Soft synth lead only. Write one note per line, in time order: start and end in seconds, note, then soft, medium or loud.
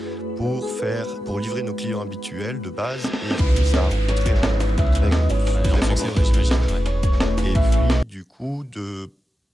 0.62 0.81 G#4 loud
0.79 1.30 B4 loud
1.30 1.96 B4 loud
3.39 3.88 B4 loud
4.09 4.57 C#5 loud
4.78 5.14 E5 loud
5.13 5.32 D#5 loud
5.30 5.82 C#5 medium
6.17 6.65 B4 loud
6.86 7.34 C#5 loud
7.56 7.92 E5 loud
7.90 8.03 D#5 loud